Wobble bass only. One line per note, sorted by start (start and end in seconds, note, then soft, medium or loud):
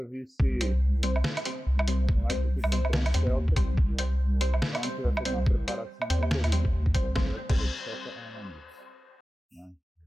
0.40 1.23 C2 loud
1.66 2.28 C2 medium
2.30 3.13 C2 loud
3.14 3.55 D#2 loud
3.56 3.76 C2 medium
3.77 4.61 C2 loud
5.04 5.66 C2 loud
6.10 6.93 D#2 loud
6.94 7.14 C2 medium
7.16 7.29 C2 loud
7.49 7.69 C2 loud